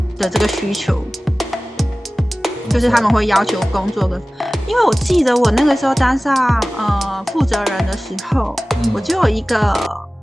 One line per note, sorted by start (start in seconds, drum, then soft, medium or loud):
0.23 closed hi-hat medium
0.23 percussion blips soft
0.36 kick loud
0.36 snare loud
0.40 snare medium
0.45 snare medium
0.49 snare medium
0.49 closed hi-hat medium
0.53 snare soft
0.57 snare soft
0.75 closed hi-hat medium
0.88 kick loud
1.14 closed hi-hat medium
1.27 kick loud
1.40 snare loud
1.40 closed hi-hat medium
1.40 percussion blips medium
1.53 percussion blips medium
1.79 kick loud
1.79 closed hi-hat medium
2.05 closed hi-hat medium
2.19 kick loud
2.32 closed hi-hat medium
2.45 snare loud
2.71 kick loud
2.71 closed hi-hat medium
2.97 closed hi-hat medium
3.10 kick loud
3.10 percussion blips soft
3.36 closed hi-hat loud
3.36 percussion blips medium
3.49 snare loud
3.62 kick loud
3.62 closed hi-hat medium
3.62 percussion blips medium
4.01 kick loud
4.40 percussion blips soft
4.43 percussion blips soft
4.45 percussion blips soft
4.48 percussion blips soft
4.53 kick loud
4.53 snare loud
4.53 closed hi-hat medium
4.92 kick loud
4.92 closed hi-hat medium
4.97 closed hi-hat medium
5.01 kick medium
5.01 closed hi-hat medium
5.06 closed hi-hat soft
5.10 kick medium
5.10 closed hi-hat soft
5.14 closed hi-hat soft
5.19 closed hi-hat soft
5.27 closed hi-hat soft
5.36 closed hi-hat soft
5.45 kick loud
5.45 closed hi-hat loud
5.58 snare loud
5.71 percussion blips medium
5.97 kick loud
5.97 closed hi-hat medium
6.36 closed hi-hat medium
6.49 kick loud
6.62 snare loud
6.62 closed hi-hat medium
6.88 kick loud
7.01 closed hi-hat medium
7.27 closed hi-hat soft
7.27 percussion blips soft
7.40 kick loud
7.53 closed hi-hat medium
7.53 percussion blips medium
7.66 snare loud
7.80 kick loud
7.80 percussion blips medium
7.93 closed hi-hat medium
8.19 closed hi-hat medium
8.32 kick loud
8.58 closed hi-hat medium
8.58 percussion blips soft
8.71 kick loud
8.71 snare loud
8.84 closed hi-hat medium
9.10 closed hi-hat medium
9.23 kick loud
9.49 closed hi-hat soft
9.62 kick loud
9.75 snare loud
9.75 closed hi-hat medium
9.75 percussion blips medium
9.78 snare medium
9.82 snare medium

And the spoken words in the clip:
的这个需求，就是他们会要求工作的，因为我记得我那个时候当上呃负责人的时候，嗯，我就有一个